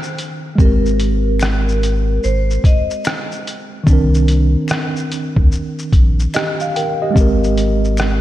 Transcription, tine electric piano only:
0.00 0.52 D#3 medium
0.00 0.54 C4 medium
0.00 0.56 D4 medium
0.00 0.57 A#4 medium
0.55 3.82 G#3 medium
0.55 3.83 C4 medium
0.62 3.85 G4 medium
0.62 3.87 A#4 medium
3.84 7.10 D#3 medium
3.84 7.12 C4 medium
3.90 7.13 D4 medium
3.90 6.33 A#4 medium
6.34 6.60 G4 medium
6.34 6.59 D#5 medium
6.61 6.75 F5 medium
6.76 7.01 A#4 medium
6.76 7.01 G5 medium
7.02 7.16 G4 medium
7.02 7.41 D#5 medium
7.11 8.21 G#3 medium
7.11 8.21 C4 medium
7.17 7.57 G4 medium
7.17 7.59 A#4 medium

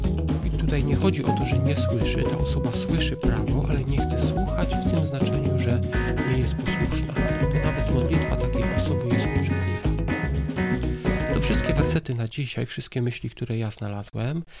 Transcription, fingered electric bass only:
0.06 0.35 D#2 loud
0.43 0.81 G#1 medium
0.93 1.12 F#2 medium
1.27 1.38 G#2 medium
1.53 1.90 F#2 medium
2.01 2.20 G#1 loud
2.40 2.59 C#2 medium
2.89 3.08 B1 loud
3.26 3.36 G#1 medium
3.50 3.79 G#1 medium
3.89 3.97 G#1 medium
3.99 4.28 D#2 loud
4.37 4.74 G#1 medium
4.85 5.04 F#2 medium
5.21 5.31 G#2 medium
5.45 5.83 F#2 medium
5.95 6.13 G#1 loud
6.33 6.51 C#2 medium
6.82 7.01 B1 medium
7.18 7.28 G#1 medium
7.42 7.71 G#1 medium
7.79 7.87 G#1 medium
7.90 8.20 D#2 loud
8.29 8.66 G#1 medium
8.77 8.96 F#2 medium
9.12 9.22 G#2 medium
9.35 9.73 F#2 medium
9.86 10.04 G#1 loud
10.23 10.42 C#2 medium
10.72 10.90 B1 loud
11.07 11.17 G#1 medium
11.31 11.60 G#1 medium
11.70 11.78 G#1 loud
11.80 11.96 D#2 loud

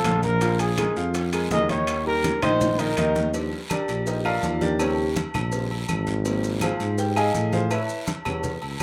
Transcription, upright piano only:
0.05 0.35 F3 medium
0.05 0.35 F4 medium
0.05 0.35 F5 medium
0.42 0.72 F3 medium
0.42 0.72 F4 medium
0.42 0.72 F5 medium
0.78 0.93 G#3 medium
0.78 0.94 G#4 medium
0.78 0.94 A#4 medium
0.97 1.26 F3 medium
0.97 1.27 F4 medium
0.97 1.27 F5 medium
1.33 1.48 G#3 medium
1.33 1.48 G#4 medium
1.33 1.48 A#4 medium
1.52 1.67 G#3 medium
1.52 1.67 G#4 medium
1.52 1.67 A#4 medium
1.70 2.00 D#3 medium
1.70 2.00 D#4 medium
1.70 2.00 D#5 medium
2.06 2.36 G3 medium
2.06 2.36 G4 medium
2.06 2.37 A#4 medium
2.42 2.72 D#3 medium
2.42 2.73 D#4 medium
2.42 2.73 D#5 loud
2.79 2.94 D#3 medium
2.79 2.94 D#4 medium
2.79 2.94 D#5 medium
2.98 3.27 D#3 medium
2.98 3.28 D#4 medium
2.98 3.28 D#5 medium
3.34 3.58 F3 medium
3.34 3.58 G3 medium
3.34 3.58 D4 medium
3.71 4.05 D4 medium
3.71 4.05 G4 medium
3.71 4.04 A#4 medium
3.71 4.04 D5 medium
4.07 4.25 D#4 medium
4.07 4.25 G4 medium
4.07 4.24 A#4 medium
4.07 4.25 D#5 medium
4.25 4.59 F4 medium
4.25 4.59 A#4 medium
4.25 4.59 D5 medium
4.25 4.59 F5 loud
4.61 4.79 D4 medium
4.61 4.79 G4 medium
4.61 4.79 A#4 medium
4.61 4.79 D5 loud
4.79 5.03 C#3 soft
4.79 5.04 F3 medium
4.79 5.04 G3 medium
4.79 5.04 C4 medium
4.79 5.14 C#4 medium
4.79 5.14 G4 medium
4.79 5.14 A#4 medium
4.79 5.14 C#5 medium
5.52 5.68 C#3 soft
5.52 5.68 F3 soft
5.52 5.69 G3 soft
5.52 5.69 C4 soft
6.25 6.77 F3 medium
6.25 6.77 A#3 medium
6.25 6.77 C4 medium
6.63 6.96 F4 medium
6.63 6.96 G#4 medium
6.63 6.96 C5 medium
6.63 6.96 F5 medium
6.99 7.16 G4 medium
6.99 7.16 G5 medium
7.17 7.50 G#4 medium
7.17 7.50 D#5 medium
7.17 7.50 F5 medium
7.17 7.50 G#5 loud
7.53 7.70 F4 medium
7.53 7.71 G#4 medium
7.53 7.71 C5 medium
7.53 7.70 F5 medium
7.72 8.05 E4 medium
7.72 8.05 B4 medium
7.72 8.05 C#5 medium
7.72 8.05 E5 medium
8.25 8.49 G3 medium
8.25 8.50 B3 soft
8.25 8.50 C#4 medium

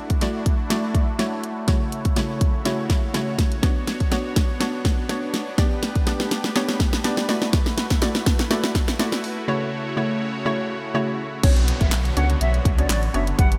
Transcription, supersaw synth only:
0.00 3.59 A3 medium
0.00 1.66 D4 medium
0.00 1.66 E4 medium
0.00 1.66 F#4 medium
1.68 3.61 C#3 medium
1.68 3.61 E4 medium
1.68 5.54 F#4 medium
1.68 5.54 C#5 medium
3.63 7.25 B3 medium
3.63 7.25 D4 medium
5.58 7.27 G4 medium
5.58 9.45 B4 medium
7.29 11.39 A3 medium
7.29 11.39 E4 medium
7.29 11.39 F#4 medium
9.48 11.42 C#3 medium
9.48 11.42 C#5 medium
11.44 13.59 D3 medium
11.44 13.59 B3 medium
11.44 13.37 F#4 loud
11.44 13.37 C#5 medium
13.39 13.59 G3 medium
13.39 13.59 G4 medium

